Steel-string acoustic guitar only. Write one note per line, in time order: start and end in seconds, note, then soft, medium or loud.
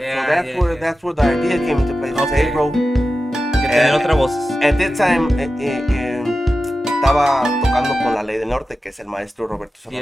1.21 1.74 G2 medium
1.21 1.78 D3 medium
1.21 2.73 B3 medium
1.21 2.15 D4 medium
1.21 1.57 F4 medium
1.57 3.58 F4 medium
1.79 2.33 D3 medium
2.15 3.32 D4 medium
2.37 2.91 D2 medium
2.74 3.95 B3 medium
2.96 3.50 D3 medium
3.32 4.49 D4 medium
3.55 4.08 G2 medium
3.92 5.92 F4 medium
4.13 4.67 D3 medium
4.49 5.66 D4 medium
4.73 5.26 D2 medium
5.08 6.28 B3 medium
5.31 5.84 D3 medium
5.66 6.84 D4 medium
5.89 6.43 G2 medium
6.25 8.16 F4 medium
6.47 7.01 D3 medium
6.84 7.99 D4 medium
7.06 7.60 D2 medium
7.42 8.16 B3 medium
7.64 8.16 D3 medium
8.00 8.16 D4 medium